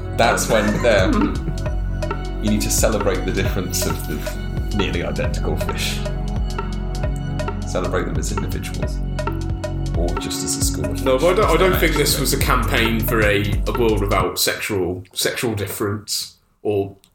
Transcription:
Already playing: detuned saw bass F#1, analog synth pad A2 F#3 C#4 E4, synth keys E4 F#4, synth texture F#4 F#5
0.23 closed hi-hat, low woodblock
0.32 cross-stick
0.46 closed hi-hat
0.68 closed hi-hat, low woodblock
0.99 kick
1.13 closed hi-hat
1.21 cross-stick
1.35 kick, closed hi-hat
1.58 closed hi-hat
1.66 kick, low woodblock
2.02 closed hi-hat, low woodblock
2.11 cross-stick
2.25 closed hi-hat
2.47 closed hi-hat, low woodblock
2.56 synth keys C#4 E4
2.70 closed hi-hat
2.78 kick
2.92 closed hi-hat
3.00 cross-stick
3.15 closed hi-hat
3.37 closed hi-hat
3.45 detuned saw bass F#1, analog synth pad C#3, kick, low woodblock
3.67 analog synth pad E3
3.82 closed hi-hat, low woodblock
3.90 cross-stick
4.01 analog synth pad G#3, closed hi-hat
4.26 closed hi-hat, low woodblock
4.35 synth keys G#3
4.57 kick
4.71 closed hi-hat
4.79 cross-stick
4.93 kick, closed hi-hat
5.16 closed hi-hat
5.24 kick, low woodblock
5.61 closed hi-hat, low woodblock
5.69 cross-stick
5.83 closed hi-hat
6.05 closed hi-hat, low woodblock
6.28 closed hi-hat
6.36 kick
6.50 closed hi-hat
6.58 cross-stick
6.73 closed hi-hat
6.95 closed hi-hat
7.03 synth keys C#4, kick, low woodblock
7.39 closed hi-hat, low woodblock
7.48 cross-stick
7.62 closed hi-hat
7.84 closed hi-hat, low woodblock
8.15 kick
8.29 closed hi-hat
8.37 synth keys C#4, cross-stick
8.52 kick, closed hi-hat
8.74 closed hi-hat
8.82 kick, low woodblock
9.19 closed hi-hat, low woodblock
9.27 synth keys E4, cross-stick
9.41 closed hi-hat
9.50 kick
9.64 closed hi-hat, low woodblock
9.72 swell
9.86 closed hi-hat
9.94 kick
10.08 closed hi-hat
10.17 synth keys C#4, cross-stick
10.31 closed hi-hat
10.53 closed hi-hat
10.61 detuned saw bass F#1, synth keys C#4, kick
10.74 analog synth pad A3 E4
10.79 analog synth pad F#3
10.84 cabasa, low woodblock
10.98 closed hi-hat
11.06 cross-stick
11.20 closed hi-hat
11.29 cabasa, low woodblock
11.43 kick, closed hi-hat
11.65 low woodblock
11.73 kick, cabasa
11.87 closed hi-hat
11.96 synth keys E4, cross-stick
12.10 kick, closed hi-hat
12.18 cabasa
12.32 closed hi-hat
12.41 kick
12.63 cabasa
12.77 closed hi-hat
12.85 cross-stick
13.00 closed hi-hat
13.08 cabasa, low woodblock
13.22 kick, closed hi-hat
13.45 closed hi-hat
13.53 kick, cabasa
13.66 closed hi-hat
13.75 cross-stick
13.89 kick, closed hi-hat
13.97 cabasa
14.11 closed hi-hat
14.20 synth keys A3, kick

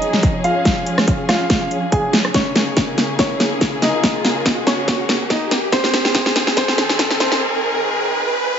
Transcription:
Already playing: string section F3 C#4 G#4, grand piano D#4 D#5, riser
0.02 closed hi-hat
0.13 snare
0.23 kick, closed hi-hat
0.44 grand piano F4 F5, closed hi-hat
0.65 kick, snare, closed hi-hat
0.87 closed hi-hat
0.98 cross-stick, snare
1.08 kick, closed hi-hat
1.29 grand piano F4 F5, cross-stick, snare, closed hi-hat
1.50 kick, snare, closed hi-hat
1.71 closed hi-hat
1.92 grand piano G#4 G#5, kick, closed hi-hat
2.13 snare, closed hi-hat
2.25 cross-stick
2.34 string section C#3 A#3 G#4, grand piano C#4 C#5, kick, snare, closed hi-hat
2.56 snare, closed hi-hat
2.77 kick, snare, closed hi-hat
2.98 snare, closed hi-hat
3.19 grand piano C#4 C#5, kick, snare, closed hi-hat
3.40 snare, closed hi-hat
3.61 kick, snare, closed hi-hat
3.82 grand piano D#4 D#5, snare, closed hi-hat
4.03 kick, snare, closed hi-hat
4.25 snare, closed hi-hat
4.46 kick, snare, closed hi-hat
4.67 grand piano C#4 C#5, snare, closed hi-hat
4.88 kick, snare, closed hi-hat
5.09 snare, closed hi-hat
5.30 grand piano D#4 D#5, kick, snare, closed hi-hat
5.51 snare, closed hi-hat
5.72 string section D#3 C4 G#4, grand piano C4 C5, kick, snare, closed hi-hat
5.84 snare
5.94 snare, closed hi-hat
6.05 snare
6.15 kick, snare, closed hi-hat
6.26 snare
6.36 snare, closed hi-hat
6.47 snare
6.57 grand piano C4 C5, kick, snare, closed hi-hat
6.68 snare
6.78 snare, closed hi-hat
6.89 snare
6.99 kick, snare, closed hi-hat
7.11 snare
7.20 grand piano C4 C5, snare, closed hi-hat
7.32 snare

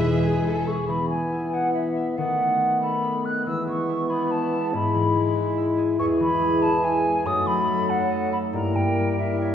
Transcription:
Already playing: double bass section E1, timpani E2, cello section E2, french horn section E3, harp E3 G#3 B3 B4, bassoon G#3, viola section E4 G#4, violin section G#4 E5, clarinet B4, flute E6
0.00 harp E4
0.22 harp G#4, viola section G#4, flute G#5
0.44 viola section A4, harp B5
0.66 viola section G#4, harp E5, flute C#6
0.88 french horn section E3 B3, harp E3, bassoon E3, clarinet B3, flute B5
1.10 harp G#3, flute G#5
1.32 harp E4
1.54 harp G#4, flute F#5
1.75 flute E5, harp B5
1.96 harp E5
2.18 bassoon D#3, harp D#3, french horn section A3, clarinet B3, flute F#5
2.39 harp A3
2.61 harp B3
2.82 clarinet B3, harp A4, flute B5
3.04 harp B5
3.25 harp B4, flute F#6
3.46 harp E3, bassoon E3, french horn section G#3 B3, clarinet B3, flute E6
3.67 harp G#3, flute C#6
3.89 harp E4
4.10 clarinet B3, harp G#4, flute B5
4.31 flute A5, harp B5
4.52 harp E5
4.73 harp G#2, bassoon G#3, clarinet E4, french horn section E4, flute B5
4.94 harp E3
5.15 harp G#3
5.36 harp B4
5.57 harp E5
5.78 harp G#4
5.99 harp E2, bassoon E3, french horn section G#3, clarinet G#4, flute C#6
6.20 harp E3, flute B5
6.40 harp G#3
6.61 harp G#4, flute A5
6.83 harp E5, flute G#5
7.04 harp G#4
7.25 harp F#2, bassoon F#3, french horn section A3 D#4, clarinet A4, flute D#6
7.46 harp F#3, flute B5
7.68 harp A3
7.89 harp F#4, flute F#5
8.10 harp D#5
8.32 harp A4, flute B5
8.53 harp G2, bassoon G3, french horn section A#3 E4, clarinet A#4, flute A#5
8.75 harp G3, flute G5
8.97 harp A#3
9.18 french horn section A#3 E4, harp E4, flute E5
9.41 harp C#5, flute E5

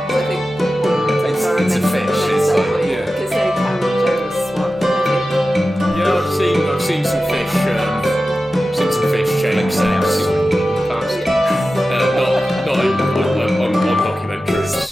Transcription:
Already playing: upright bass D2, cuban tres F#4
0.08 steel-string acoustic guitar D3 A3 C4 F#4, violin section A4, nylon-string guitar C5, cowbell, high conga, claves
0.34 cuban tres A4, high conga
0.57 violin section F#4, nylon-string guitar B4, cowbell, high conga
0.81 upright bass A1, violin section F#4, nylon-string guitar A4, cuban tres D5, cowbell, high conga
1.08 muted steel-string acoustic guitar stroke, cowbell, high conga, low conga, claves
1.32 steel-string acoustic guitar A3 C4 F#4, cuban tres A4, cowbell, high conga
1.58 upright bass G1, steel-string acoustic guitar D3 A3 C4 F#4, cowbell, high conga, claves
1.82 steel-string acoustic guitar A3 C4 F#4, cuban tres D4, cowbell, high conga
2.06 steel-string acoustic guitar D3 G3 B3 G4, violin section D4, cuban tres D4, nylon-string guitar A4, cowbell, high conga
2.32 cuban tres G4, high conga
2.57 violin section G4, nylon-string guitar B4, cowbell, high conga, claves
2.82 upright bass D2, cuban tres A4, cowbell, high conga
3.06 violin section B4, nylon-string guitar D5, muted steel-string acoustic guitar stroke, cowbell, high conga
3.31 steel-string acoustic guitar G3 B3 G4, violin section C5, cuban tres D5, nylon-string guitar E5, high conga, claves
3.55 upright bass C2, steel-string acoustic guitar D3 G3 B3 G4, cuban tres A4, violin section B4, nylon-string guitar D5, cowbell, high conga
3.81 steel-string acoustic guitar G3 B3 G4, cuban tres G4, violin section G4, nylon-string guitar B4, cowbell
4.05 steel-string acoustic guitar C3 E3 G3 D4 E4, violin section G4, nylon-string guitar C5, cowbell, high conga, claves
4.31 cuban tres C5, high conga
4.56 cowbell, high conga
4.81 upright bass E2, violin section G4, nylon-string guitar C5, cuban tres D5, cowbell, high conga
5.06 muted steel-string acoustic guitar stroke, cowbell, high conga, low conga, claves
5.30 steel-string acoustic guitar E3 G3 D4 E4, cuban tres C5, cowbell, high conga, low conga
5.55 upright bass G2, steel-string acoustic guitar E3 G3 D4 E4, cowbell, high conga, claves
5.80 steel-string acoustic guitar E3 G3 D4 E4, cuban tres D4, cowbell, high conga
6.04 steel-string acoustic guitar D3 G3 B3 G4, cuban tres D4, violin section D4, nylon-string guitar A4, cowbell
6.30 cuban tres G4, high conga
6.54 violin section G4, nylon-string guitar B4, cowbell, high conga, claves
6.79 upright bass D2, cuban tres A4, cowbell, high conga
7.04 violin section B4, nylon-string guitar E5, muted steel-string acoustic guitar stroke, cowbell, high conga
7.29 steel-string acoustic guitar G3 B3 G4, cuban tres D5, high conga, claves
7.53 upright bass D2, steel-string acoustic guitar D3 G3 B3 G4, cuban tres A4, violin section B4, nylon-string guitar D5, cowbell, high conga
7.78 steel-string acoustic guitar G3 B3 G4, cuban tres F#4, cowbell
8.03 steel-string acoustic guitar D3 A3 C4 F#4, violin section A4, nylon-string guitar C5, cowbell, high conga, claves
8.28 cuban tres A4, high conga
8.53 violin section F#4, nylon-string guitar B4, cowbell, high conga
8.77 upright bass A1, violin section F#4, nylon-string guitar A4, cuban tres D5, cowbell, high conga
9.02 muted steel-string acoustic guitar stroke, cowbell, high conga, low conga, claves
9.27 upright bass A1, steel-string acoustic guitar A3 C4 F#4, cuban tres A4, cowbell, high conga, low conga
9.52 upright bass G1, steel-string acoustic guitar D3 A3 C4 F#4, cowbell, high conga, claves
9.77 steel-string acoustic guitar A3 C4 F#4, cuban tres D4, cowbell, high conga
10.01 steel-string acoustic guitar D3 G3 B3 G4, cuban tres D4, violin section D4, nylon-string guitar A4, cowbell, high conga
10.27 cuban tres G4, high conga
10.51 violin section G4, nylon-string guitar B4, cowbell, high conga, claves
10.76 upright bass D2, cuban tres A4, cowbell, high conga
11.01 violin section B4, nylon-string guitar D5, muted steel-string acoustic guitar stroke, cowbell, high conga
11.25 steel-string acoustic guitar G3 B3 G4, violin section B4, cuban tres D5, nylon-string guitar E5, high conga, claves
11.50 upright bass C2, steel-string acoustic guitar D3 G3 B3 G4, cuban tres A4, cowbell, high conga
11.75 steel-string acoustic guitar G3 B3 G4, cuban tres G4, violin section B4, nylon-string guitar D5, cowbell
11.99 steel-string acoustic guitar C3 E3 G3 D4 E4, violin section G4, nylon-string guitar C5, cowbell, high conga, claves
12.25 cuban tres C5, high conga
12.49 cowbell, high conga
12.74 upright bass G2, violin section E4, nylon-string guitar G4, cuban tres D5, cowbell, high conga
12.99 muted steel-string acoustic guitar stroke, cowbell, high bongo, high conga, low conga, claves
13.16 high bongo
13.23 steel-string acoustic guitar E3 G3 D4 E4, violin section D#4, nylon-string guitar F#4, cuban tres C5, cowbell, high conga, low conga
13.33 low bongo
13.48 upright bass G2, steel-string acoustic guitar E3 G3 D4 E4, cowbell, high conga, claves
13.66 low bongo
13.73 steel-string acoustic guitar E3 G3 D4 E4, cuban tres D4, cowbell, high conga
13.82 low bongo
13.98 steel-string acoustic guitar D3 G3 B3 G4, high bongo, high conga
14.23 high bongo, high conga
14.48 cuban tres E5, high bongo, high conga, claves
14.73 upright bass D2, steel-string acoustic guitar G3 B3 G4, cuban tres C#5, high bongo, high conga

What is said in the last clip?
Because I think Guillermo del It's- Toro it's a makes, fish, makes it's that like- point Yeah. because they can gender swap. I think. Yeah, I've seen I've seen some fish. Um, seen some fish change Make it an sex outie or an in the past. yeah. Uh, not not in, on, on on documentaries.